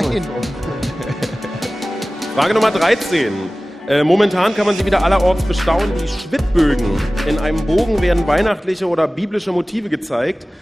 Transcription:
Already playing: riser
0.01 A3 D4 E4 F#4 C#5 F#5, kick, snare, closed hi-hat
0.23 closed hi-hat
0.34 B3 B4
0.43 kick, snare, closed hi-hat
0.54 B3 B4
0.61 A3 D4 E4 F#4 C#5 A5, closed hi-hat
0.83 C#4 C#5, kick, snare, closed hi-hat
1.03 closed hi-hat
1.23 kick, snare, closed hi-hat
1.42 closed hi-hat
1.60 G3 A3 B3 D4 F#4 B4 F#5, kick, snare, closed hi-hat
1.82 G4 G5, snare, closed hi-hat
2.02 kick, snare, closed hi-hat
2.20 G3 A3 B3 D4 F#4 B4 G5, snare, closed hi-hat
2.42 kick, snare, closed hi-hat
2.53 F#4 F#5
2.62 snare, closed hi-hat
2.72 A3 B3 D4 F#4 D5
2.82 kick, snare, closed hi-hat
3.01 snare, closed hi-hat
3.19 A3 C#4 D4 F#4
3.80 A3 C#4 D4 F#4
4.01 reverse cymbal
4.19 A3 C#4 D4 F#4
4.59 A3 C#4 D4 F#4
4.78 G1 G3 A3 B3 D4 F#4 B4 D5 F#5, kick, closed hi-hat, crash, impact
4.82 F#4
5.00 E4 E5, closed hi-hat
5.20 closed hi-hat
5.38 G1 G3 A3 B3 D4 F#4 B4 G5, closed hi-hat
5.60 clap, closed hi-hat
5.70 D4 D5
5.79 clap, closed hi-hat
5.89 A3 B3 D4 F#4 B4
5.99 closed hi-hat
6.19 open hi-hat
6.37 D1 A3 D4 E4 F#4 C#5 F#5, kick, closed hi-hat
6.41 F#4
6.59 snare, closed hi-hat
6.70 B3 B4
6.79 closed hi-hat
6.90 B3 B4
6.97 D1 A3 D4 E4 F#4 C#5 A5, clap, closed hi-hat
7.19 C#4 C#5, clap, closed hi-hat
7.30 snare
7.39 closed hi-hat
7.58 closed hi-hat
7.78 kick, snare, open hi-hat
7.96 G1 G3 A3 B3 D4 F#4 B4 F#5, kick, closed hi-hat
8.18 G4 G5, closed hi-hat
8.38 closed hi-hat

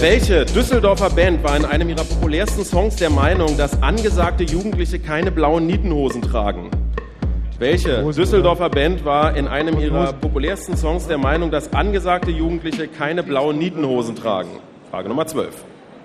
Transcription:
0.10 A#1, maracas
0.23 kick, maracas
0.48 A1, open hi-hat, maracas
0.60 maracas
0.72 A1, kick, cross-stick, maracas
0.97 open hi-hat, maracas
1.10 A1, maracas
1.22 kick, maracas
1.48 A1, open hi-hat, maracas
1.60 cross-stick, maracas
1.73 A1, kick, maracas
1.98 open hi-hat, maracas
2.10 A1, maracas
2.23 kick, maracas
2.47 A1, cross-stick, open hi-hat, maracas
2.60 maracas
2.73 A1, kick, maracas
2.97 open hi-hat, maracas
3.10 E2, maracas
3.23 kick, maracas
3.35 cross-stick
3.47 G1, open hi-hat, maracas
3.60 maracas
3.73 A#1, kick, maracas
3.98 open hi-hat, maracas
4.10 C2, maracas
4.23 kick, cross-stick, maracas
4.47 E1, open hi-hat, maracas
4.60 maracas
4.73 kick
5.23 kick, cross-stick
5.73 kick
6.10 cross-stick
6.23 kick
6.73 kick
6.98 cross-stick
7.23 kick
7.72 kick
7.85 cross-stick
8.23 kick
8.73 kick, cross-stick
9.23 kick
9.60 cross-stick
9.73 kick
10.23 kick
10.48 cross-stick
10.73 kick
11.23 kick
11.35 cross-stick
11.73 kick
12.23 kick, cross-stick
12.73 snare

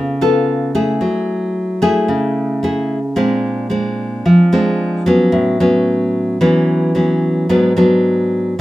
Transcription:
Already playing: C#3 B3 F4 A4
0.21 B3 F4 A4
0.75 A3 E4 G#4
1.01 F#3
1.82 A3 E4 G#4
2.08 C#3
2.63 A3 E4 G#4
3.16 A#2 G#3 C4 D4
3.70 G#3 C4 D4
4.26 F3
4.53 G#3 C4 D4
5.06 F#3 B3 C#4
5.32 A2
5.60 F#3 B3 C#4
6.41 E3 F#3 B3 C#4
6.95 F#3 B3 C#4
7.49 G#2 F#3 B3 D4
7.77 F#3 B3 D4

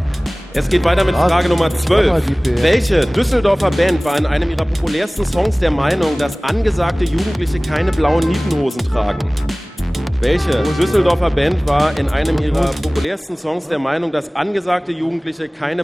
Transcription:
Already playing: D2, sub drop
0.14 closed hi-hat
0.26 snare
0.55 F1, shaker
0.71 C2 C4 D4 F4 A4, closed hi-hat
0.84 C5, kick
1.00 closed hi-hat
1.12 D2
1.29 C4 D4 F4 A4, cross-stick, closed hi-hat
1.41 C4 D4 F4 A4, snare
1.58 closed hi-hat
1.70 D2, shaker
1.87 kick, cross-stick, closed hi-hat
2.15 D2
2.28 D2, kick
2.45 closed hi-hat
2.57 snare
2.73 D2, kick
2.86 shaker
3.02 C2 C4 D4 F4 A4, closed hi-hat
3.14 D2, kick
3.31 closed hi-hat
3.60 D2 C4 D4 F4 A4, cross-stick, closed hi-hat
3.72 C4 D4 F4 A4, snare
3.89 closed hi-hat
4.01 shaker
4.04 shaker
4.07 shaker
4.09 shaker
4.15 kick, cross-stick, closed hi-hat, shaker
4.30 D2
4.59 kick, cross-stick
4.75 closed hi-hat
4.87 snare
5.16 F1, shaker
5.33 C2 C4 D4 F4 A4, closed hi-hat
5.45 kick
5.74 D2
5.91 C4 D4 F4 A4, cross-stick, closed hi-hat
6.03 C4 D4 F4 A4, snare
6.19 closed hi-hat
6.32 shaker
6.48 kick, cross-stick, closed hi-hat
6.61 D2
6.90 A1 C4 D4 F4 A4, kick
7.06 closed hi-hat
7.18 D2, snare
7.35 kick
7.47 C4 D4 F4 G4, shaker
7.64 D2, closed hi-hat
7.76 D2 A4, kick
7.93 closed hi-hat
8.05 C5
8.22 D2 C4 D4 F4 A4 C5, cross-stick, closed hi-hat
8.34 C4 D4 F4 A4, snare
8.51 closed hi-hat
8.71 shaker
8.79 kick, cross-stick, closed hi-hat
8.91 D2 A4
9.08 A4
9.20 kick, cross-stick
9.37 closed hi-hat
9.49 snare
9.78 F1, shaker
9.95 C2 C4 D4 F4 A4, closed hi-hat
10.07 kick
10.23 closed hi-hat
10.36 D2 G4
10.52 C4 D4 F4 A4, cross-stick, closed hi-hat
10.65 C4 D4 F4 A4, snare
10.81 closed hi-hat
10.94 D2, shaker
11.10 kick, cross-stick, closed hi-hat
11.39 D2
11.51 D2, kick
11.68 closed hi-hat
11.80 snare
11.97 D2, kick
12.09 shaker
12.25 C2 C4 D4 F4 A4, closed hi-hat
12.38 D2, kick
12.55 closed hi-hat
12.57 closed hi-hat
12.63 closed hi-hat
12.67 closed hi-hat
12.72 closed hi-hat
12.77 closed hi-hat
12.83 D2 C4 D4 F4 A4, cross-stick, closed hi-hat
12.95 C4 D4 F4 A4, snare

